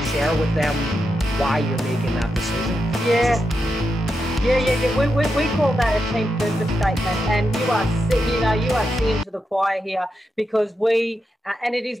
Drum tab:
HH |o---o---o---o---|o---o---o---o---|o---o---o---o---|o---o---o---o---|
SD |-o--o-------o---|----oo------o---|----o-------o---|-o--o-------o---|
BD |--------o------o|o-------o-----o-|--------o------o|o-------o-----o-|